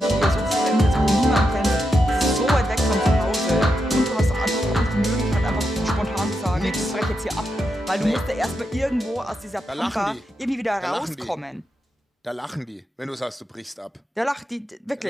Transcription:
Already playing: C4 D5 B5
0.09 G1 A3 D4 E4 G4 B4, muted clean electric guitar stroke, closed hi-hat, cabasa
0.22 D4 E4 G4 B4 E5, kick, clap, closed hi-hat, cabasa
0.38 cabasa
0.50 A3 D4 E4 G4 A4 C5 F#5, open hi-hat, ride, cabasa
0.66 closed hi-hat, cabasa
0.79 D2 G5, kick, closed hi-hat, cabasa
0.94 D2, clap, cabasa
1.08 open hi-hat, ride, cabasa
1.23 D2 A3 D4 E4 G4 C5, closed hi-hat, cabasa
1.36 kick, clap, closed hi-hat, cabasa
1.51 cabasa
1.64 C2 A3 D4 E4 G4 A4 B4 C5 E5, open hi-hat, ride, cabasa
1.80 closed hi-hat, cabasa
1.93 F#5, kick, closed hi-hat, cabasa
2.07 D4 G4 A4 C5, cabasa
2.21 C2 A3 D4 E4 G4 C5, open hi-hat, ride, cabasa
2.36 A3 D4 E4 G4 C5, muted clean electric guitar stroke, closed hi-hat, cabasa
2.48 D4 G4 A4 C5 G5, kick, clap, closed hi-hat, cabasa
2.64 cabasa
2.77 D2 A3 C4 E4 G4 B4 D5, open hi-hat, ride, cabasa
2.93 closed hi-hat, cabasa
3.00 F#5
3.05 A1 A3 C4 G4 A4 B4 E5, kick, closed hi-hat, cabasa
3.21 cabasa
3.34 open hi-hat, ride, cabasa
3.49 A1 A3 C4 E4 G4 B4, closed hi-hat, cabasa
3.62 C5, kick, clap, closed hi-hat, cabasa
3.78 cabasa
3.90 G1 A3 C4 E4 G4 A4 B4, open hi-hat, ride, cabasa
4.05 B4, closed hi-hat, cabasa
4.18 B4, kick, closed hi-hat, cabasa
4.33 C4 G4 A4 B4, cabasa
4.47 A3 C4 E4 G4 B4, open hi-hat, ride, cabasa
4.62 A1 A3 C4 E4 G4 B4, muted clean electric guitar stroke, closed hi-hat, cabasa
4.68 C5
4.75 C4 G4 A4 B4, kick, clap, closed hi-hat, cabasa
4.86 A4
4.91 B4, cabasa
5.03 A3 C4 E4 G4 A4 C5, open hi-hat, ride, cabasa
5.20 closed hi-hat, cabasa
5.31 C4 G4 A4 B4, kick, closed hi-hat, cabasa
5.48 D2, clap, cabasa
5.61 open hi-hat, ride, cabasa
5.75 A1 A3 C4 E4 G4 C5, closed hi-hat, cabasa
5.89 kick, clap, closed hi-hat, cabasa
6.05 cabasa
6.17 G1 A3 C4 E4 G4 A4 B4, open hi-hat, ride, cabasa
6.32 closed hi-hat, cabasa
6.46 kick, closed hi-hat, cabasa
6.60 C4 G4 A4 B4, cabasa
6.74 G1 A3 C4 E4 G4 B4, open hi-hat, ride, cabasa
6.88 A3 C4 E4 G4 B4, muted clean electric guitar stroke, closed hi-hat, cabasa
7.01 C4 G4 A4 B4, kick, clap, closed hi-hat, cabasa
7.17 cabasa
7.30 A1 A3 D4 E4 G4 B4, open hi-hat, ride, cabasa
7.46 closed hi-hat, cabasa
7.58 G1 D4 E4 G4 B4 D5, kick, closed hi-hat, cabasa
7.74 cabasa
7.87 open hi-hat, ride, cabasa
8.02 G1 A3 D4 E4 G4 B4, closed hi-hat, cabasa
8.15 B4, kick, clap, closed hi-hat, cabasa
8.31 cabasa
8.43 E1 A3 D4 E4 G4 A4 B4, open hi-hat, ride, cabasa
8.59 closed hi-hat, cabasa
8.72 B4, kick, closed hi-hat, cabasa
8.86 D4 E4 G4 B4, cabasa
9.00 A3 D4 E4 G4 B4 D5, open hi-hat, ride, cabasa
9.15 G1 A3 D4 E4 G4 B4, muted clean electric guitar stroke, closed hi-hat, cabasa
9.28 D4 E4 G4 B4, kick, clap, closed hi-hat, cabasa
9.44 cabasa
9.56 A3 D4 E4 G4 A4 C5, open hi-hat, ride, cabasa
9.72 closed hi-hat, cabasa
9.85 D2, kick, closed hi-hat, cabasa
10.00 D2, clap, cabasa
10.14 open hi-hat, ride, cabasa
10.28 D2 A3 D4 E4 G4 C5, closed hi-hat, cabasa
10.41 kick, clap, closed hi-hat, cabasa
10.57 cabasa
10.69 C2 A3 D4 E4 G4 A4 B4 C5, open hi-hat, ride, cabasa
10.85 closed hi-hat, cabasa
10.98 kick, closed hi-hat, cabasa
11.13 D4 G4 A4 B4, cabasa
11.26 A1 A3 D4 E4 G4 C5, open hi-hat, ride, cabasa
11.41 D2 A3 D4 E4 G4 C5, muted clean electric guitar stroke, closed hi-hat, cabasa
11.54 D4 G4 A4 C5, kick, clap, closed hi-hat, cabasa
11.71 cabasa
11.83 open hi-hat, ride, cabasa
11.99 closed hi-hat, cabasa

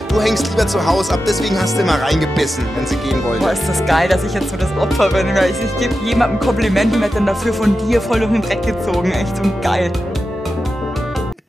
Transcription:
Already playing: C#4 E4 G4 A4 C#5 G5 A#5
0.09 C#2 A#3 C#4 E4 G4 A4 E5, kick, ride
0.39 F2 G3 A#3 C#4 E4 G4 A4 E5, snare, ride
0.59 G2, kick, ride
0.74 A#3 E4 G4 A4 C#5
0.90 kick, snare, ride
1.09 A1 A2 A#3 C4 D4 F#4 A4 A#4 C5 D5 F#5 C6, kick, ride
1.40 A#3 D4 F#4 A4 D5, snare, ride
1.60 A2 F#4, ride
1.74 A#3 D4 F#4 A4 C5
1.90 G4, kick, snare, ride
2.10 D2 A#3 C4 D4 F#4 A4 C5, kick, ride
2.40 E2 A#3 D4 F#4 A4 C5, snare, ride
2.60 A1 C5, kick, ride
2.75 A#3 D4 F#4 A4 D5
2.91 G#1 D5, kick, snare, ride
3.10 G1 G2 A#3 F4 G4 A4 C5 D5 F5 G5, kick, ride
3.40 A#3 D4 F4 G4 A4 E5, snare, ride
3.61 D2, ride
3.75 A#3 F4 G4 A4 E5
3.90 A#3 D4 G4, kick, snare, ride
4.10 A#1 A#3 F4 G4 A4 D5, kick, ride
4.40 G1 A#3 F4 G4 A4 D5, snare, ride
4.60 D2 G4, kick, ride
4.76 A#3 F4 G4 A4 D5
4.91 C#2 A#4, kick, snare, ride
5.10 C2 C3 C4 E4 G4 A#4 C5 D5 E5 C6, kick, ride
5.41 C4 E4 G4 A#4 D5, snare, ride
5.61 G1, ride
5.76 C4 E4 G4 A#4 C5
5.91 kick, snare, ride
6.11 A#1 C4 E4 G4 A#4 E5, kick, snare
6.41 C2 C4 E4 G4 A#4 C5, snare
6.62 A#1, kick, snare
6.76 C4 E4 G4 A#4 D5, snare
6.92 D4, snare
7.02 snare
7.12 F1 A3 C4 E4 F4 A4 C5 E5 F5 C6, kick, closed hi-hat
7.42 A3, cross-stick, closed hi-hat
7.52 A3 E4 F4 C5
7.62 C2 A3, closed hi-hat
7.92 G3, kick, cross-stick, closed hi-hat
8.02 A3 E4 F4 D5
8.12 C2 C3 G3 A#4 D#5 G5, kick, closed hi-hat
8.43 A#1 F3, cross-stick, closed hi-hat
8.53 A#3 D#4 G4 C5
8.63 F1 G4 D#5 F5 A5, kick, closed hi-hat
8.78 G3 D#4 F4 A4
8.94 B1, kick, cross-stick, closed hi-hat
9.09 A3
9.13 A#1 A#2 G3 C#4 F4 G4 A#4 C#5 A#5, kick, closed hi-hat
9.44 cross-stick, closed hi-hat
9.54 G3 C#4 F4 A#4
9.64 F2 F3, closed hi-hat
9.94 kick, cross-stick, closed hi-hat
10.05 G3 C#4 F4 C#5
10.10 A#3
10.14 D2 D3 A3 F#4 C5 D5 A5, kick, closed hi-hat
10.45 E2, cross-stick, closed hi-hat
10.56 A3 D4 F#4 C5
10.64 C2 C4, kick, closed hi-hat
10.81 A3 D4 F#4 A4
10.95 B1 D4, kick, cross-stick, closed hi-hat
11.15 A#1 A#2 G3 A#3 C4 F4 G4 A4 F5 A5, kick, closed hi-hat

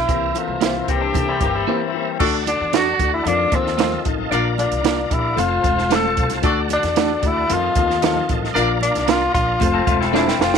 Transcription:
Already playing: E4
0.07 C2 E3 A#3 C4 G4 C5 E5 A#5, kick, closed hi-hat
0.35 E3 A#3 C4 F4 A4, closed hi-hat, muted conga
0.48 C2
0.61 E3 A#3 C4 E4 G4 C5, snare, closed hi-hat, high conga
0.65 F4
0.88 C2 E3 A#3 C4 G4, kick, closed hi-hat
1.01 D4
1.14 C3 E3 A#3 C4 A4, kick, closed hi-hat, muted conga, low conga
1.29 G3 E4
1.41 G1 E3 A#3 C4 G4, kick, closed hi-hat, muted conga, low conga
1.55 G3 E4
1.67 E3 A#3 C4 E4 G4 C5
1.94 E3 A#3 C4 G4
2.19 D2 A3 D4 F#4 A4 D5 F#5 A5, kick, crash
2.46 A3 D4 F#4, closed hi-hat, muted conga
2.60 E2
2.73 A3 D4 F#4 A4 D5, snare, closed hi-hat, high conga
2.99 D2 A3 D4 F#4, kick, closed hi-hat
3.14 E4
3.25 F2 D#3 F3 A3 C4 D4 F4 D#5 F5, closed hi-hat, muted conga
3.52 D#2 D#3 F3 A3 C4 F4, kick, closed hi-hat, muted conga, low conga
3.67 snare
3.78 D#3 F3 A3 C4 D#4 F4 C5, snare, closed hi-hat, high conga
3.92 high conga
4.04 A1 D#3 F3 A3 C4 D#4, kick, closed hi-hat
4.18 high conga
4.30 A#1 A#3 D4 F4 A#4 D5 A#5, closed hi-hat
4.57 A#3 D4 F4, closed hi-hat, muted conga
4.71 C2, closed hi-hat
4.83 A#3 D4 F4 A#4, snare, closed hi-hat, high conga
5.10 A#1 A#3 D4 E4 G4, kick, closed hi-hat
5.36 F1 A3 C4 F4 C5 F5 A5, closed hi-hat, muted conga, low conga
5.63 E1 A3 C4 F4, kick, closed hi-hat, muted conga
5.78 snare
5.89 A3 C4 F4 A4, snare, closed hi-hat, high conga
5.95 A4
6.05 high conga
6.16 C2 A3 C4 F4, kick, closed hi-hat
6.30 snare, closed hi-hat, high conga
6.42 D2 A3 D4 F#4 A4 D5 F#5, kick, closed hi-hat
6.69 A3 D4 F#4, closed hi-hat, muted conga
6.73 D4
6.83 E2, snare, closed hi-hat
6.96 A3 D4 F#4 A4, snare, closed hi-hat, high conga
7.21 D2 A3 D4 F#4, kick, closed hi-hat
7.27 E4
7.48 F2 D#3 F3 A3 C4 F4 D#5 F5, closed hi-hat, muted conga
7.54 F4
7.75 D#2 D#3 F3 A3 C4 F4, kick, closed hi-hat, low conga
7.90 snare
8.02 D#3 F3 A3 C4 D#4 F4 A4, snare, closed hi-hat, high conga
8.16 high conga
8.28 A1 D#3 F3 A3 C4 F4, kick, closed hi-hat
8.42 snare, high conga
8.54 A#1 A#3 D4 F4 A#4 D5 A#5, closed hi-hat
8.81 A#3 D4 F4, closed hi-hat, muted conga
8.95 C2, snare, closed hi-hat
9.07 A#3 D4 F4 A#4, snare, closed hi-hat, high conga
9.34 A#1 A#3 D4 F4, kick, closed hi-hat
9.59 F1 A3 C4 F4 C5 A5, kick, closed hi-hat, muted conga, low conga
9.74 C4 A4
9.86 E1 A3 C4 F4, kick, closed hi-hat, muted conga, low conga
10.01 G3 E4, snare
10.12 F3 A3 C4 D4 F4 A4 C5, snare, high conga
10.17 E4
10.27 E3 C4, snare, high conga
10.39 F1 A3 C4 F4, snare
10.54 snare

